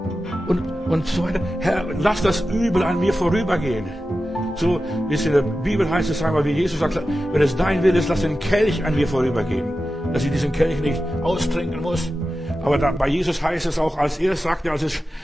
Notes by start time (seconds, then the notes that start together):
Already playing: A5
0.05 F2 F3 A3 C4 F4 C5
0.32 F2 A3 E6
0.59 F2 C4
0.86 F2 C4
1.13 F2 F3
1.41 F2 C4
1.94 F2 F4
2.21 F2 F3
2.48 F2 A3
2.75 F2 C4 B5
3.02 F2 C4
3.29 F2 F3
3.56 F2 C4
4.09 F2 F4
4.35 A2 A3 E4 A5
4.63 A2 C4
4.90 A2 E4
5.17 A2 E4
5.44 A2 A3
5.71 A2 E4
5.98 A2
6.25 A2 A4
6.53 G2 G3 B3 D4 G4 B4
6.80 G2 B3
7.07 G2 D4
7.34 G2 D4
7.61 G2 G3 E5
7.88 G2 D4
8.15 G2
8.42 G2 G4
8.69 E2 E3 G#4
8.96 E2 G#3
9.24 E2 B3
9.50 E2 B3
9.77 E2 E3
10.05 E2 B3 D4 D5
10.32 E2
10.58 E2 E4
10.86 E2 E3 F5
11.13 E2 G#3
11.40 E2 B3
11.67 E2 B3
11.94 E2 E3
12.21 E2 B3
12.48 E2 E4 E5
12.75 E2 E4